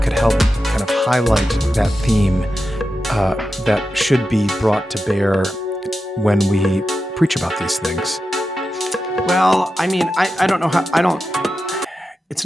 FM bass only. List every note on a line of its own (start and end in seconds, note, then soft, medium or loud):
0.00 0.15 A1 loud
0.17 0.52 G1 loud
0.54 0.76 A1 medium
1.26 1.35 A1 loud
1.37 1.48 A1 loud
1.50 1.59 A1 medium
1.61 1.72 C#2 loud
1.74 1.83 A1 loud